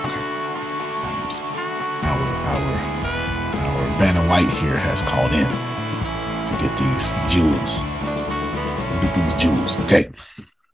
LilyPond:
<<
  \new Staff \with { instrumentName = "Tenor saxophone" } { \time 4/4 \key d \lydian \tempo 4 = 120 fis'4 fis'4. r8 fis'4 | fis'4 gis'4 b'4 gis'4 | fis'8 fis'8 a'8 b'4. e'4 | e'4 fis'4 e'4. r8 |
d'8 fis'8 b8 cis'2 r8 | }
  \new Staff \with { instrumentName = "Overdriven electric guitar" } { \time 4/4 \key d \lydian <d a d' fis'>4 <d a d' fis'>8 <d a d' fis'>8 <d a d' fis'>4 <d a d' fis'>8 <d a d' fis'>8 | <e gis b e'>4 <e gis b e'>8 <e gis b e'>8 <e gis b e'>4 <e gis b e'>8 <e gis b e'>8 | <d a d' fis'>4 <d a d' fis'>8 <d a d' fis'>8 <d a d' fis'>4 <d a d' fis'>8 <d a d' fis'>8 | <a, e a cis' e'>4 <a, e a cis' e'>8 <a, e a cis' e'>8 <a, e a cis' e'>4 <a, e a cis' e'>8 <d a d' fis'>8 |
<d a d' fis'>4 <d a d' fis'>8 <d a d' fis'>8 <a, e a cis' e'>4 <a, e a cis' e'>8 <a, e a cis' e'>8 | }
  \new Staff \with { instrumentName = "Fingered electric bass" } { \clef bass \time 4/4 \key d \lydian r1 | e,,8 e,,8 e,,8 d,8 e,,8 e,,8 e,,8 e,,8 | d,8 d,8 d,8 fis,8 d,8 d,8 b,8 a,8 | a,,8 a,,8 a,,8 fis,,8 a,,8 a,,8 a,,8 d,8 |
d,8 d,8 d,8 b,,8 a,,8 a,,8 fis,8 e,8 | }
  \new DrumStaff \with { instrumentName = "Drums" } \drummode { \time 4/4 r4 r4 r4 r4 | <cymc bd>8 cymc8 <cymc sn>8 cymc8 <cymc bd>8 <cymc bd>8 <cymc sn>8 cymc8 | <cymc bd>8 cymc8 <cymc sn>8 cymc8 <cymc bd>8 <cymc bd>8 <cymc sn>8 cymc8 | <cymc bd>8 cymc8 <cymc sn>8 cymc8 <cymc bd>8 <cymc bd>8 <cymc sn>8 <cymc bd>8 |
sn16 sn16 sn16 sn16 sn16 sn16 sn16 sn16 <bd sn>16 sn16 sn16 sn16 sn16 sn16 sn16 sn16 | }
>>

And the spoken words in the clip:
Okay. Um, our our our Vanna White here has called in to get these jewels. Get these jewels. Okay.